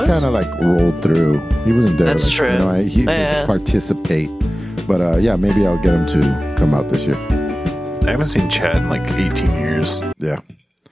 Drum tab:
HH |----p-------p---|----p-------p---|----p-------p---|----p-------p---|
SD |o-ooo-o-o-ooo-o-|o-ooo-o-o-ooo-oo|o-ooo-ooo-ooo-o-|o-ooo-ooo-ooo-o-|
BD |o-------o-------|o-------o-------|o-------o-------|o-------o-------|

HH |----p-------p---|----p-------p---|----p-------p---|
SD |o-o-o-ooooo-o-oo|o-ooo-ooooo-o-oo|o-ooo-ooooo-o-oo|
BD |o-------o-------|o-------o-------|o-------o-------|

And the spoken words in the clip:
just kind of like rolled through. He wasn't there. That's like, true. You know, I, he Yeah. didn't participate. But uh, yeah, maybe I'll get him to come out this year. I haven't seen Chad in like 18 years. Yeah.